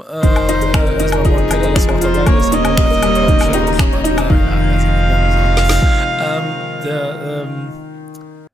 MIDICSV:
0, 0, Header, 1, 7, 480
1, 0, Start_track
1, 0, Key_signature, -4, "minor"
1, 0, Tempo, 508475
1, 221, Time_signature, 4, 2, 24, 8
1, 7999, End_track
2, 0, Start_track
2, 0, Title_t, "Viola"
2, 0, Program_c, 0, 41
2, 219, Note_on_c, 0, 72, 92
2, 708, Note_on_c, 0, 70, 84
2, 722, Note_off_c, 0, 72, 0
2, 1196, Note_on_c, 0, 68, 88
2, 1210, Note_off_c, 0, 70, 0
2, 1925, Note_on_c, 0, 72, 92
2, 1939, Note_off_c, 0, 68, 0
2, 2153, Note_off_c, 0, 72, 0
2, 2159, Note_on_c, 0, 73, 104
2, 2394, Note_on_c, 0, 75, 120
2, 2408, Note_off_c, 0, 73, 0
2, 3827, Note_off_c, 0, 75, 0
2, 4063, Note_on_c, 0, 77, 104
2, 7160, Note_off_c, 0, 77, 0
2, 7999, End_track
3, 0, Start_track
3, 0, Title_t, "Synth arpeggio sound"
3, 0, Program_c, 1, 84
3, 218, Note_on_c, 1, 63, 93
3, 268, Note_off_c, 1, 63, 0
3, 461, Note_on_c, 1, 65, 71
3, 542, Note_off_c, 1, 65, 0
3, 583, Note_on_c, 1, 68, 65
3, 664, Note_off_c, 1, 68, 0
3, 824, Note_on_c, 1, 72, 71
3, 904, Note_off_c, 1, 72, 0
3, 944, Note_on_c, 1, 63, 86
3, 991, Note_off_c, 1, 63, 0
3, 1188, Note_on_c, 1, 65, 79
3, 1266, Note_off_c, 1, 65, 0
3, 1302, Note_on_c, 1, 68, 74
3, 1383, Note_off_c, 1, 68, 0
3, 1546, Note_on_c, 1, 72, 70
3, 1625, Note_off_c, 1, 72, 0
3, 1663, Note_on_c, 1, 63, 97
3, 1711, Note_off_c, 1, 63, 0
3, 1902, Note_on_c, 1, 65, 72
3, 1983, Note_off_c, 1, 65, 0
3, 2022, Note_on_c, 1, 68, 70
3, 2103, Note_off_c, 1, 68, 0
3, 2258, Note_on_c, 1, 73, 75
3, 2341, Note_off_c, 1, 73, 0
3, 2384, Note_on_c, 1, 63, 97
3, 2431, Note_off_c, 1, 63, 0
3, 2625, Note_on_c, 1, 67, 75
3, 2704, Note_off_c, 1, 67, 0
3, 2745, Note_on_c, 1, 70, 79
3, 2825, Note_off_c, 1, 70, 0
3, 2983, Note_on_c, 1, 73, 75
3, 3064, Note_off_c, 1, 73, 0
3, 3101, Note_on_c, 1, 63, 105
3, 3150, Note_off_c, 1, 63, 0
3, 3348, Note_on_c, 1, 67, 74
3, 3426, Note_off_c, 1, 67, 0
3, 3471, Note_on_c, 1, 70, 81
3, 3548, Note_off_c, 1, 70, 0
3, 3711, Note_on_c, 1, 73, 75
3, 3787, Note_off_c, 1, 73, 0
3, 3824, Note_on_c, 1, 63, 112
3, 3871, Note_off_c, 1, 63, 0
3, 4065, Note_on_c, 1, 63, 99
3, 4286, Note_off_c, 1, 63, 0
3, 7999, End_track
4, 0, Start_track
4, 0, Title_t, "Grand piano"
4, 0, Program_c, 2, 0
4, 216, Note_on_c, 2, 51, 69
4, 399, Control_c, 2, 64, 127
4, 446, Note_off_c, 2, 51, 0
4, 462, Note_on_c, 2, 63, 83
4, 689, Note_off_c, 2, 63, 0
4, 700, Note_on_c, 2, 60, 64
4, 837, Note_off_c, 2, 60, 0
4, 942, Note_on_c, 2, 63, 80
4, 1168, Note_off_c, 2, 63, 0
4, 1182, Note_on_c, 2, 63, 94
4, 1409, Note_off_c, 2, 63, 0
4, 1425, Note_on_c, 2, 63, 68
4, 1651, Note_off_c, 2, 63, 0
4, 1657, Note_on_c, 2, 53, 96
4, 1795, Note_off_c, 2, 53, 0
4, 1897, Note_on_c, 2, 65, 76
4, 2127, Note_off_c, 2, 65, 0
4, 2144, Note_on_c, 2, 58, 101
4, 2151, Control_c, 2, 64, 0
4, 2304, Control_c, 2, 64, 127
4, 2370, Note_off_c, 2, 58, 0
4, 2380, Note_on_c, 2, 61, 69
4, 2608, Note_off_c, 2, 61, 0
4, 2625, Note_on_c, 2, 58, 73
4, 2760, Note_off_c, 2, 58, 0
4, 2859, Note_on_c, 2, 55, 71
4, 2996, Note_off_c, 2, 55, 0
4, 3097, Note_on_c, 2, 51, 80
4, 3327, Note_off_c, 2, 51, 0
4, 3340, Note_on_c, 2, 63, 103
4, 3568, Note_off_c, 2, 63, 0
4, 3576, Note_on_c, 2, 61, 79
4, 3715, Note_off_c, 2, 61, 0
4, 3816, Note_on_c, 2, 63, 108
4, 4046, Note_off_c, 2, 63, 0
4, 4060, Note_on_c, 2, 51, 92
4, 4072, Control_c, 2, 64, 0
4, 4253, Control_c, 2, 64, 127
4, 4283, Note_off_c, 2, 51, 0
4, 7999, End_track
5, 0, Start_track
5, 0, Title_t, "String quartet"
5, 0, Program_c, 3, 48
5, 215, Note_on_c, 3, 63, 83
5, 216, Note_on_c, 3, 56, 68
5, 220, Note_on_c, 3, 48, 78
5, 220, Note_on_c, 3, 53, 68
5, 2119, Note_off_c, 3, 56, 0
5, 2119, Note_off_c, 3, 63, 0
5, 2121, Note_off_c, 3, 48, 0
5, 2121, Note_off_c, 3, 53, 0
5, 2128, Note_on_c, 3, 55, 76
5, 2131, Note_on_c, 3, 58, 77
5, 2132, Note_on_c, 3, 49, 86
5, 2136, Note_on_c, 3, 63, 95
5, 4035, Note_off_c, 3, 55, 0
5, 4036, Note_off_c, 3, 58, 0
5, 4037, Note_off_c, 3, 49, 0
5, 4039, Note_off_c, 3, 63, 0
5, 4057, Note_on_c, 3, 53, 79
5, 4062, Note_on_c, 3, 56, 76
5, 4063, Note_on_c, 3, 48, 86
5, 4063, Note_on_c, 3, 63, 97
5, 7154, Note_off_c, 3, 53, 0
5, 7160, Note_off_c, 3, 56, 0
5, 7160, Note_off_c, 3, 63, 0
5, 7161, Note_off_c, 3, 48, 0
5, 7999, End_track
6, 0, Start_track
6, 0, Title_t, "Analog synth bass"
6, 0, Program_c, 4, 38
6, 215, Note_on_c, 4, 29, 79
6, 2114, Note_off_c, 4, 29, 0
6, 2138, Note_on_c, 4, 27, 86
6, 4035, Note_off_c, 4, 27, 0
6, 4057, Note_on_c, 4, 29, 102
6, 5461, Note_off_c, 4, 29, 0
6, 7999, End_track
7, 0, Start_track
7, 0, Title_t, "Drums"
7, 217, Note_on_c, 9, 36, 91
7, 219, Note_on_c, 9, 42, 36
7, 311, Note_off_c, 9, 36, 0
7, 313, Note_off_c, 9, 42, 0
7, 340, Note_on_c, 9, 42, 17
7, 340, Note_on_c, 9, 77, 56
7, 435, Note_off_c, 9, 42, 0
7, 435, Note_off_c, 9, 77, 0
7, 460, Note_on_c, 9, 42, 65
7, 554, Note_off_c, 9, 42, 0
7, 579, Note_on_c, 9, 42, 28
7, 673, Note_off_c, 9, 42, 0
7, 697, Note_on_c, 9, 36, 94
7, 699, Note_on_c, 9, 26, 92
7, 699, Note_on_c, 9, 42, 39
7, 699, Note_on_c, 9, 77, 62
7, 791, Note_off_c, 9, 36, 0
7, 794, Note_off_c, 9, 26, 0
7, 794, Note_off_c, 9, 42, 0
7, 794, Note_off_c, 9, 77, 0
7, 819, Note_on_c, 9, 42, 18
7, 913, Note_off_c, 9, 42, 0
7, 939, Note_on_c, 9, 42, 66
7, 1034, Note_off_c, 9, 42, 0
7, 1060, Note_on_c, 9, 42, 30
7, 1060, Note_on_c, 9, 77, 64
7, 1155, Note_off_c, 9, 42, 0
7, 1155, Note_off_c, 9, 77, 0
7, 1177, Note_on_c, 9, 42, 36
7, 1178, Note_on_c, 9, 36, 88
7, 1271, Note_off_c, 9, 42, 0
7, 1273, Note_off_c, 9, 36, 0
7, 1302, Note_on_c, 9, 42, 19
7, 1396, Note_off_c, 9, 42, 0
7, 1423, Note_on_c, 9, 42, 68
7, 1423, Note_on_c, 9, 77, 63
7, 1517, Note_off_c, 9, 42, 0
7, 1517, Note_off_c, 9, 77, 0
7, 1539, Note_on_c, 9, 42, 29
7, 1634, Note_off_c, 9, 42, 0
7, 1658, Note_on_c, 9, 36, 96
7, 1661, Note_on_c, 9, 26, 87
7, 1661, Note_on_c, 9, 42, 39
7, 1752, Note_off_c, 9, 36, 0
7, 1756, Note_off_c, 9, 26, 0
7, 1756, Note_off_c, 9, 42, 0
7, 1781, Note_on_c, 9, 42, 20
7, 1781, Note_on_c, 9, 77, 59
7, 1876, Note_off_c, 9, 42, 0
7, 1876, Note_off_c, 9, 77, 0
7, 1902, Note_on_c, 9, 42, 68
7, 1996, Note_off_c, 9, 42, 0
7, 2022, Note_on_c, 9, 42, 30
7, 2116, Note_off_c, 9, 42, 0
7, 2138, Note_on_c, 9, 36, 104
7, 2138, Note_on_c, 9, 42, 43
7, 2138, Note_on_c, 9, 77, 62
7, 2232, Note_off_c, 9, 42, 0
7, 2232, Note_off_c, 9, 77, 0
7, 2233, Note_off_c, 9, 36, 0
7, 2261, Note_on_c, 9, 42, 20
7, 2356, Note_off_c, 9, 42, 0
7, 2381, Note_on_c, 9, 42, 78
7, 2475, Note_off_c, 9, 42, 0
7, 2498, Note_on_c, 9, 42, 30
7, 2498, Note_on_c, 9, 77, 65
7, 2593, Note_off_c, 9, 42, 0
7, 2593, Note_off_c, 9, 77, 0
7, 2617, Note_on_c, 9, 36, 109
7, 2619, Note_on_c, 9, 26, 93
7, 2619, Note_on_c, 9, 42, 44
7, 2711, Note_off_c, 9, 36, 0
7, 2714, Note_off_c, 9, 26, 0
7, 2714, Note_off_c, 9, 42, 0
7, 2740, Note_on_c, 9, 42, 20
7, 2835, Note_off_c, 9, 42, 0
7, 2856, Note_on_c, 9, 42, 73
7, 2856, Note_on_c, 9, 77, 66
7, 2950, Note_off_c, 9, 42, 0
7, 2950, Note_off_c, 9, 77, 0
7, 2976, Note_on_c, 9, 42, 33
7, 3070, Note_off_c, 9, 42, 0
7, 3096, Note_on_c, 9, 36, 101
7, 3098, Note_on_c, 9, 42, 39
7, 3191, Note_off_c, 9, 36, 0
7, 3193, Note_off_c, 9, 42, 0
7, 3217, Note_on_c, 9, 42, 22
7, 3217, Note_on_c, 9, 77, 64
7, 3311, Note_off_c, 9, 42, 0
7, 3311, Note_off_c, 9, 77, 0
7, 3334, Note_on_c, 9, 42, 78
7, 3429, Note_off_c, 9, 42, 0
7, 3464, Note_on_c, 9, 42, 30
7, 3558, Note_off_c, 9, 42, 0
7, 3577, Note_on_c, 9, 36, 110
7, 3581, Note_on_c, 9, 26, 93
7, 3581, Note_on_c, 9, 42, 43
7, 3581, Note_on_c, 9, 77, 60
7, 3672, Note_off_c, 9, 36, 0
7, 3676, Note_off_c, 9, 26, 0
7, 3676, Note_off_c, 9, 42, 0
7, 3676, Note_off_c, 9, 77, 0
7, 3705, Note_on_c, 9, 42, 21
7, 3800, Note_off_c, 9, 42, 0
7, 3823, Note_on_c, 9, 42, 80
7, 3918, Note_off_c, 9, 42, 0
7, 3943, Note_on_c, 9, 42, 34
7, 3943, Note_on_c, 9, 77, 66
7, 4038, Note_off_c, 9, 42, 0
7, 4038, Note_off_c, 9, 77, 0
7, 4058, Note_on_c, 9, 36, 114
7, 4153, Note_off_c, 9, 36, 0
7, 5259, Note_on_c, 9, 38, 64
7, 5353, Note_off_c, 9, 38, 0
7, 5375, Note_on_c, 9, 38, 80
7, 5470, Note_off_c, 9, 38, 0
7, 5495, Note_on_c, 9, 36, 85
7, 5590, Note_off_c, 9, 36, 0
7, 7999, End_track
0, 0, End_of_file